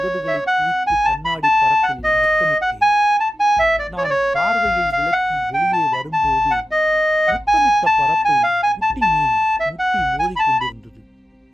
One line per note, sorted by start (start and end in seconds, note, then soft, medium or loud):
0.00 0.44 C#5 medium
0.28 0.36 E5 medium
0.47 0.83 F#5 medium
0.87 1.06 G#5 medium
1.05 1.14 A5 medium
1.25 1.34 B5 medium
1.43 1.84 A5 loud
1.83 1.92 F#5 medium
2.04 2.57 D#5 medium
2.62 2.70 F#5 medium
2.82 3.17 G#5 loud
3.20 3.28 A5 medium
3.40 3.59 G#5 medium
3.59 3.76 E5 medium
3.79 3.87 D5 medium
3.98 4.03 C#5 medium
4.04 4.10 D5 medium
4.10 4.33 C#5 medium
4.35 4.90 F5 medium
4.93 5.14 F5 medium
5.12 5.50 F#5 medium
5.54 5.72 G5 medium
5.73 5.93 A5 medium
5.93 6.02 B5 medium
6.13 6.52 A5 medium
6.51 6.60 F#5 medium
6.71 7.30 D#5 medium
7.27 7.36 F#5 medium
7.48 7.83 G#5 loud
7.86 8.22 A5 medium
8.25 8.42 G#5 medium
8.43 8.61 F5 medium
8.63 8.72 G#5 medium
8.82 8.90 A5 medium
9.02 9.56 A5 medium
9.60 9.69 E5 medium
9.79 10.16 F#5 medium
10.19 10.26 G#5 medium
10.36 10.57 A5 medium
10.36 10.40 B5 medium
10.60 10.69 B5 medium